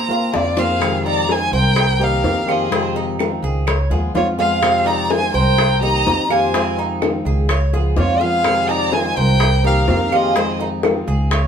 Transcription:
Already playing: upright bass A#2, violin A#5
0.09 steel-string acoustic guitar A#3 C4 F4, cuban tres F4, high bongo
0.33 upright bass F2, steel-string acoustic guitar D3 A#3 C4 F4, violin section F4, violin D5, high bongo
0.57 steel-string acoustic guitar A#3 C4 F4, cuban tres C4, violin section G#4, violin F5, low bongo
0.80 steel-string acoustic guitar C3 D#3 G#3 C4 F4, high bongo, claves
1.05 cuban tres D#4, violin section D5, violin A#5, high bongo
1.29 steel-string acoustic guitar D#3 G#3 C4 F4, violin section C5, violin G#5, high bongo
1.51 upright bass C2, violin section A#4, cuban tres C5
1.56 violin G5
1.76 muted steel-string acoustic guitar stroke, high bongo, claves
1.99 steel-string acoustic guitar D#3 A#3 C4 G4, cuban tres D#4, violin section A#4, high bongo
2.04 violin F5
2.23 upright bass F2, steel-string acoustic guitar D#3 A#3 C4 G4, high bongo, low bongo
2.47 steel-string acoustic guitar D#3 A#3 C4 G4, cuban tres F4, violin section G#4, high bongo, claves
2.51 violin D#5
2.70 steel-string acoustic guitar C3 D#3 G#3 C4 F4, cuban tres C4, high bongo
2.96 cuban tres D#4, high bongo
3.19 steel-string acoustic guitar D#3 G#3 C4 F4, high bongo, claves
3.42 upright bass C#2, cuban tres G#4
3.67 cuban tres C#5, muted steel-string acoustic guitar stroke, high bongo, claves
3.90 upright bass D#2, steel-string acoustic guitar F3 G#3 B3 F4, cuban tres G#4, high bongo
4.14 upright bass F2, steel-string acoustic guitar F3 G#3 B3 F4, cuban tres F4, violin section F4, violin C#5, high bongo, low bongo
4.38 steel-string acoustic guitar F3 G#3 B3 F4, cuban tres F4, violin section G#4, violin F5, high bongo
4.62 steel-string acoustic guitar C3 D#3 G#3 C4 F4, high bongo, claves
4.86 cuban tres D#4, violin section D5, violin A#5, high bongo
5.10 steel-string acoustic guitar D#3 G#3 C4 F4, violin section C5, violin G#5, high bongo
5.34 upright bass C2, violin section A#4, cuban tres C5, violin G5
5.58 muted steel-string acoustic guitar stroke, high bongo, claves
5.81 steel-string acoustic guitar D#3 A#3 C4 G4, cuban tres D#4, violin section D#5, violin A#5, high bongo
6.06 upright bass F2, steel-string acoustic guitar D#3 A#3 C4 G4, high bongo, low bongo
6.30 steel-string acoustic guitar D#3 A#3 C4 G4, cuban tres F4, violin section C5, violin G#5, high bongo, claves
6.53 steel-string acoustic guitar C3 D#3 G#3 C4 F4, cuban tres C4, high bongo
6.78 cuban tres D#4, high bongo
7.02 steel-string acoustic guitar D#3 G#3 C4 F4, high bongo, claves
7.25 upright bass C#2, cuban tres G#4
7.49 cuban tres C#5, muted steel-string acoustic guitar stroke, high bongo, claves
7.73 steel-string acoustic guitar F3 G#3 B3 F4, cuban tres G#4, high bongo
7.97 upright bass F2, steel-string acoustic guitar F3 G#3 B3 F4, violin section F4, cuban tres F4, violin C#5, high bongo, low bongo
8.20 steel-string acoustic guitar F3 G#3 B3 F4, cuban tres F4, violin section G#4, violin F5, high bongo
8.44 steel-string acoustic guitar C3 D#3 G#3 C4 F4, high bongo, claves
8.68 cuban tres D#4, violin section D5, violin A#5, high bongo
8.92 steel-string acoustic guitar D#3 G#3 C4 F4, violin section C5, violin G#5, high bongo
9.16 upright bass C2, violin section A#4, cuban tres C5, violin G5
9.40 muted steel-string acoustic guitar stroke, high bongo, claves
9.63 steel-string acoustic guitar D#3 A#3 C4 G4, cuban tres D#4, violin section A#4, violin F5, high bongo
9.87 upright bass F2, steel-string acoustic guitar D#3 A#3 C4 G4, high bongo, low bongo
10.11 steel-string acoustic guitar D#3 A#3 C4 G4, cuban tres F4, violin section G#4, high bongo, claves
10.15 violin D#5
10.35 steel-string acoustic guitar C3 D#3 G#3 C4 F4, cuban tres C4, high bongo
10.60 cuban tres D#4, high bongo
10.83 steel-string acoustic guitar D#3 G#3 C4 F4, high bongo, claves
11.07 upright bass C#2, cuban tres G#4
11.31 cuban tres C#5, muted steel-string acoustic guitar stroke, high bongo, claves

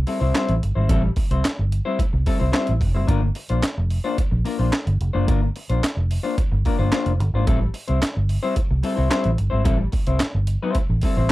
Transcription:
0.07 clean electric guitar G3 C4 E4 A4, open hi-hat
0.20 fingered electric bass C2, clean electric guitar G3 C4 E4 C5
0.35 clean electric guitar G3 C4 E4 C5, snare, clap, closed hi-hat
0.49 fingered electric bass A1, closed hi-hat
0.63 fingered electric bass G1, muted clean electric guitar stroke, closed hi-hat
0.75 fingered electric bass G#1, clean electric guitar G3 C4 E4 C5
0.89 fingered electric bass A1, clean electric guitar G3 C4 E4 A4, kick, closed hi-hat
1.03 muted clean electric guitar stroke
1.16 muted clean electric guitar stroke, kick, open hi-hat
1.31 fingered electric bass C2, clean electric guitar G3 C4 E4 C5, closed hi-hat
1.44 muted clean electric guitar stroke, muted fingered electric bass stroke, snare, clap, closed hi-hat
1.59 fingered electric bass G1, muted clean electric guitar stroke
1.72 closed hi-hat
1.85 clean electric guitar G3 C4 E4 C5
1.99 muted clean electric guitar stroke, kick, closed hi-hat
2.13 fingered electric bass C2, muted clean electric guitar stroke
2.26 clean electric guitar G3 C4 E4 A4, kick, open hi-hat
2.39 fingered electric bass C2, clean electric guitar G3 C4 E4 C5
2.52 clean electric guitar G3 C4 E4 C5, snare, clap, closed hi-hat
2.67 fingered electric bass A1, closed hi-hat
2.80 fingered electric bass F1, muted clean electric guitar stroke, kick, open hi-hat
2.94 fingered electric bass F#1, clean electric guitar G3 C4 E4 C5
3.07 fingered electric bass G1, clean electric guitar A#3 D4 F4 A#4, kick, closed hi-hat
3.22 muted clean electric guitar stroke
3.35 muted clean electric guitar stroke, open hi-hat
3.49 fingered electric bass A#1, clean electric guitar A#3 D4 F4 C5, closed hi-hat
3.63 muted clean electric guitar stroke, snare, clap, closed hi-hat
3.78 fingered electric bass F1, muted clean electric guitar stroke
3.90 open hi-hat
4.04 clean electric guitar A#3 D4 F4 C5
4.18 muted clean electric guitar stroke, kick, closed hi-hat
4.31 fingered electric bass A#1, muted clean electric guitar stroke
4.45 clean electric guitar A#3 D4 F4 A#4, open hi-hat
4.59 fingered electric bass A#1, clean electric guitar A#3 D4 F4 C5
4.73 muted clean electric guitar stroke, snare, clap, closed hi-hat
4.86 fingered electric bass G1, muted clean electric guitar stroke, closed hi-hat
5.01 fingered electric bass F1, closed hi-hat
5.13 fingered electric bass F#1, clean electric guitar A#3 D4 F4 C5
5.27 fingered electric bass G1, clean electric guitar A#3 D4 F4 A#4, kick, closed hi-hat
5.42 muted clean electric guitar stroke
5.56 muted clean electric guitar stroke, open hi-hat
5.69 fingered electric bass A#1, clean electric guitar A#3 D4 F4 C5, closed hi-hat
5.83 muted clean electric guitar stroke, snare, clap, closed hi-hat
5.96 fingered electric bass F1, muted clean electric guitar stroke
6.11 open hi-hat
6.23 clean electric guitar A#3 D4 F4 C5
6.37 muted clean electric guitar stroke, kick, closed hi-hat
6.52 fingered electric bass G1, muted clean electric guitar stroke
6.65 clean electric guitar A#3 D4 F4 A#4, kick, open hi-hat
6.78 fingered electric bass G1, clean electric guitar A#3 D4 F4 C5
6.92 clean electric guitar A#3 D4 F4 C5, snare, clap, closed hi-hat
7.06 fingered electric bass F1, closed hi-hat
7.20 fingered electric bass G1, muted clean electric guitar stroke, closed hi-hat
7.33 fingered electric bass G#1, clean electric guitar A#3 D4 F4 C5
7.47 fingered electric bass A1, clean electric guitar G3 C4 E4 A4, kick, closed hi-hat
7.60 muted clean electric guitar stroke
7.74 muted clean electric guitar stroke, open hi-hat
7.88 fingered electric bass C2, clean electric guitar G3 C4 E4 C5, closed hi-hat
8.01 muted clean electric guitar stroke, snare, clap, closed hi-hat
8.15 fingered electric bass G1, muted clean electric guitar stroke
8.29 open hi-hat
8.43 clean electric guitar G3 C4 E4 C5
8.56 muted clean electric guitar stroke, kick, closed hi-hat
8.71 fingered electric bass C2, muted clean electric guitar stroke
8.83 clean electric guitar G3 C4 E4 A4, open hi-hat
8.96 fingered electric bass C2, clean electric guitar G3 C4 E4 C5
9.09 clean electric guitar G3 C4 E4 C5, snare, clap, closed hi-hat
9.24 fingered electric bass A1, closed hi-hat
9.37 fingered electric bass G1, muted clean electric guitar stroke, closed hi-hat
9.50 fingered electric bass G#1, clean electric guitar G3 C4 E4 C5
9.64 fingered electric bass A1, clean electric guitar G3 C4 E4 A4, kick, closed hi-hat
9.78 muted clean electric guitar stroke
9.92 muted clean electric guitar stroke, kick, open hi-hat
10.07 fingered electric bass C2, clean electric guitar G3 C4 E4 C5, closed hi-hat
10.20 muted clean electric guitar stroke, muted fingered electric bass stroke, snare, clap, closed hi-hat
10.35 fingered electric bass G1, muted clean electric guitar stroke
10.47 closed hi-hat
10.62 clean electric guitar G3 C4 E4 C5
10.75 muted clean electric guitar stroke, kick, closed hi-hat
10.90 fingered electric bass A1, muted clean electric guitar stroke
11.01 clean electric guitar G3 C4 E4 A4, kick, open hi-hat
11.17 fingered electric bass A1, clean electric guitar G3 C4 E4 C5

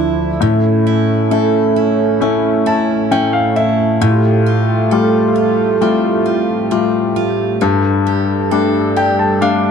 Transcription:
Already playing: grand piano D2 F3 D4 E4, analog synth pad D2 D3 F3 E4, steel-string acoustic guitar D3 D4 E4 A4
0.40 grand piano A2, analog synth pad A2 A3 C#4, steel-string acoustic guitar A2
0.87 steel-string acoustic guitar E4
1.31 grand piano A3 C#4 E4, steel-string acoustic guitar A4
1.76 steel-string acoustic guitar E4
2.21 grand piano A3 C#4 E4, steel-string acoustic guitar C#4
2.66 steel-string acoustic guitar E4, grand piano A5
3.11 grand piano A3 C#4 E4 G5, steel-string acoustic guitar C#4
3.33 grand piano F5
3.56 steel-string acoustic guitar E4, grand piano E5
4.01 grand piano A2, steel-string acoustic guitar A2, analog synth pad F4 G4
4.46 steel-string acoustic guitar F4
4.91 grand piano G3 A3 F4, steel-string acoustic guitar A4
5.36 steel-string acoustic guitar F4
5.81 grand piano G3 A3 F4, steel-string acoustic guitar C4
6.26 steel-string acoustic guitar F4
6.71 grand piano G3 A3 F4, steel-string acoustic guitar C4
7.16 steel-string acoustic guitar F4
7.60 analog synth pad G2 G3 D4 A4, grand piano G2, steel-string acoustic guitar G3
8.07 steel-string acoustic guitar G4
8.51 grand piano G3 A3 D4, steel-string acoustic guitar A4
8.96 steel-string acoustic guitar G4, grand piano G5
9.19 grand piano A5
9.41 grand piano G3 A3 D4 F5, steel-string acoustic guitar D4

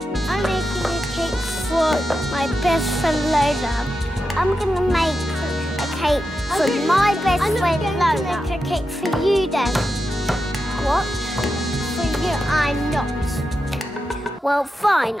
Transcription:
Already playing: analog synth pad C#3 D#4 F#4 A#4, synth keys F#3 A#3 C#4 D#4 A#4
0.01 shaker
0.11 fretless electric bass G#1, analog synth pad B2 G#3, synth keys F#3 A#3 B3, muted trumpet G#4, kick
0.15 synth keys D#4 G#4, shaker
0.38 muted trumpet B4
0.45 muted trumpet A#4, shaker
0.60 shaker
0.74 shaker
1.04 finger snap, low conga, shaker
1.19 shaker
1.33 muted trumpet B4, kick, shaker
1.63 muted trumpet A#4, kick, shaker
1.79 shaker
1.90 fretless electric bass D#2, synth keys F#3 A#3 B3 D#4 G#4, finger snap, shaker
2.22 kick, low conga, shaker
2.38 shaker
2.49 fretless electric bass G#1, synth keys F#3 A#3 B3 D#4, muted trumpet F#4, analog synth pad G#4, kick, shaker
2.53 synth keys G#4
2.82 shaker
2.97 low conga, shaker
3.12 shaker
3.41 low conga, shaker
3.57 shaker
3.71 kick, shaker
3.86 low conga
4.01 fretless electric bass D#2, kick, shaker
4.16 fretless electric bass F#1, shaker
4.30 finger snap, shaker
4.60 kick, shaker
4.76 shaker
4.86 fretless electric bass D#2, analog synth pad C#3 F#3 D#4, synth keys F#3 A#3 C#4 D#4, kick, shaker
4.91 muted trumpet G#4, synth keys A#4
5.20 shaker
5.34 muted trumpet F#4, shaker
5.49 shaker
5.79 muted trumpet A#4, finger snap, low conga, shaker
5.94 shaker
6.08 muted trumpet G#4, kick, shaker
6.38 kick, shaker
6.54 shaker
6.66 fretless electric bass A#1, synth keys F#3 A#3 C#4 D#4 A#4, finger snap, shaker
6.97 muted trumpet F#4, kick, low conga, shaker
7.13 shaker
7.25 fretless electric bass D#2, synth keys F#3 A#3 C#4 D#4, kick, shaker
7.29 synth keys A#4
7.57 shaker
7.72 low conga, shaker
7.87 shaker
8.16 low conga, shaker
8.32 shaker
8.46 kick, shaker
8.61 low conga
8.76 kick, shaker
8.92 shaker
9.04 synth keys F#3 A#3 C#4 D#4 A#4, finger snap, shaker
9.35 kick, shaker
9.52 shaker
9.63 fretless electric bass G#1, analog synth pad B2 G#3 F#4 A#4, synth keys F#3 A#3 B3 D#4, muted trumpet G#4, kick, shaker
9.68 synth keys G#4
9.95 shaker
10.10 muted trumpet F#4, shaker
10.25 shaker
10.54 muted trumpet G#4, finger snap, low conga, shaker
10.70 shaker
10.84 kick, shaker
11.14 kick, shaker
11.30 shaker
11.42 fretless electric bass D#2, synth keys F#3 A#3 B3 D#4 G#4, finger snap, shaker
11.73 kick, low conga, shaker
11.89 shaker
12.01 fretless electric bass G#1, synth keys F#3 A#3 B3 D#4, kick, shaker
12.06 synth keys G#4
12.33 shaker
12.48 low conga, shaker
12.63 shaker
12.92 low conga, shaker
13.08 shaker
13.21 fretless electric bass D#2, kick, shaker
13.37 low conga
13.51 fretless electric bass C#2, kick, shaker
13.67 shaker
13.81 finger snap, shaker
13.96 cross-stick
14.10 kick, cross-stick, shaker
14.26 cross-stick, shaker

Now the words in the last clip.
I'm making a cake for my best friend Lola. I'm gonna make a cake for my best friend Lola. I'm going to make a cake for you then. What? For you, I'm not. Well, fine.